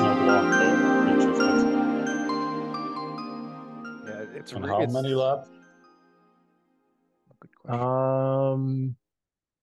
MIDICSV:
0, 0, Header, 1, 3, 480
1, 0, Start_track
1, 0, Tempo, 444444
1, 1515, Time_signature, 4, 2, 24, 8
1, 9849, End_track
2, 0, Start_track
2, 0, Title_t, "Synth bell"
2, 0, Program_c, 0, 98
2, 0, Note_on_c, 0, 87, 111
2, 273, Note_off_c, 0, 87, 0
2, 312, Note_on_c, 0, 89, 66
2, 542, Note_off_c, 0, 89, 0
2, 563, Note_on_c, 0, 91, 74
2, 1476, Note_off_c, 0, 91, 0
2, 1512, Note_on_c, 0, 89, 92
2, 2191, Note_off_c, 0, 89, 0
2, 2230, Note_on_c, 0, 91, 77
2, 2461, Note_off_c, 0, 91, 0
2, 2474, Note_on_c, 0, 84, 80
2, 2926, Note_off_c, 0, 84, 0
2, 2960, Note_on_c, 0, 86, 83
2, 3186, Note_off_c, 0, 86, 0
2, 3201, Note_on_c, 0, 84, 84
2, 3426, Note_off_c, 0, 84, 0
2, 3433, Note_on_c, 0, 87, 97
2, 4111, Note_off_c, 0, 87, 0
2, 4153, Note_on_c, 0, 89, 78
2, 4382, Note_off_c, 0, 89, 0
2, 4391, Note_on_c, 0, 91, 87
2, 5310, Note_off_c, 0, 91, 0
2, 5358, Note_on_c, 0, 89, 103
2, 6034, Note_off_c, 0, 89, 0
2, 6075, Note_on_c, 0, 91, 72
2, 6303, Note_off_c, 0, 91, 0
2, 6306, Note_on_c, 0, 87, 74
2, 6761, Note_off_c, 0, 87, 0
2, 9849, End_track
3, 0, Start_track
3, 0, Title_t, "Ambient pad"
3, 0, Program_c, 1, 92
3, 0, Note_on_c, 1, 51, 83
3, 0, Note_on_c, 1, 58, 73
3, 0, Note_on_c, 1, 60, 74
3, 0, Note_on_c, 1, 62, 76
3, 0, Note_on_c, 1, 67, 90
3, 3395, Note_off_c, 1, 60, 0
3, 3395, Note_off_c, 1, 67, 0
3, 3397, Note_off_c, 1, 51, 0
3, 3397, Note_off_c, 1, 62, 0
3, 3437, Note_on_c, 1, 53, 80
3, 3437, Note_on_c, 1, 60, 77
3, 3437, Note_on_c, 1, 68, 87
3, 3438, Note_on_c, 1, 63, 75
3, 7232, Note_off_c, 1, 58, 0
3, 7238, Note_off_c, 1, 53, 0
3, 7238, Note_off_c, 1, 60, 0
3, 7238, Note_off_c, 1, 63, 0
3, 7238, Note_off_c, 1, 68, 0
3, 9849, End_track
0, 0, End_of_file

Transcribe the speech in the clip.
not long uh, pinches, but Yeah, it's and re- how it's many laps? Good question. Um,